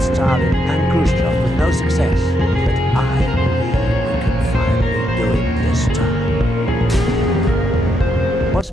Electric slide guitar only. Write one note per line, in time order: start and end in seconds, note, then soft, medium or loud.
0.00 0.28 C5 medium
0.28 0.53 A#4 medium
0.54 1.07 G#4 medium
1.08 1.44 C5 medium
1.60 2.41 A#4 medium
2.41 2.46 G#4 medium
2.47 2.53 A#4 medium
2.55 2.67 G#4 medium
2.68 3.21 G#4 medium
3.21 3.27 C5 loud
3.28 3.35 A#4 medium
3.37 3.60 C5 loud
3.74 4.55 C#5 loud
4.55 4.79 C5 medium
4.82 5.08 A#4 loud
5.08 5.35 C5 medium
5.35 5.72 C#5 medium
5.90 6.71 A#4 medium
6.68 6.92 G#4 medium
6.93 7.34 G#4 medium
7.34 7.49 G4 medium
7.48 7.85 A#4 medium
8.01 8.61 C5 loud